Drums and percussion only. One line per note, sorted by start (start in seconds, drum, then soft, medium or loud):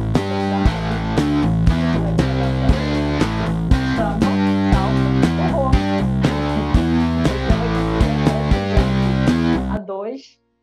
0.14 snare loud
0.14 open hi-hat medium
0.40 open hi-hat soft
0.65 kick loud
0.65 open hi-hat medium
0.92 open hi-hat soft
1.17 snare loud
1.17 open hi-hat medium
1.43 open hi-hat soft
1.67 kick loud
1.67 open hi-hat medium
1.93 open hi-hat soft
2.06 snare soft
2.18 snare loud
2.18 open hi-hat medium
2.43 open hi-hat medium
2.69 kick medium
2.69 open hi-hat medium
2.95 open hi-hat medium
3.20 snare loud
3.20 open hi-hat medium
3.46 open hi-hat medium
3.71 kick loud
3.71 open hi-hat medium
3.96 open hi-hat medium
4.09 snare soft
4.21 snare loud
4.21 open hi-hat medium
4.47 open hi-hat medium
4.72 kick loud
4.72 open hi-hat medium
4.97 open hi-hat medium
5.22 snare loud
5.22 open hi-hat medium
5.48 open hi-hat soft
5.73 kick loud
5.73 open hi-hat medium
5.98 open hi-hat medium
6.24 snare loud
6.24 open hi-hat medium
6.49 open hi-hat medium
6.74 kick medium
6.74 open hi-hat medium
7.00 open hi-hat medium
7.24 snare loud
7.24 open hi-hat medium
7.50 kick medium
7.50 open hi-hat medium
7.75 open hi-hat medium
8.01 kick loud
8.01 open hi-hat medium
8.26 snare loud
8.26 open hi-hat medium
8.51 kick loud
8.51 open hi-hat medium
8.77 kick loud
8.77 open hi-hat medium
9.02 open hi-hat soft
9.27 snare loud
9.27 open hi-hat medium
9.53 open hi-hat soft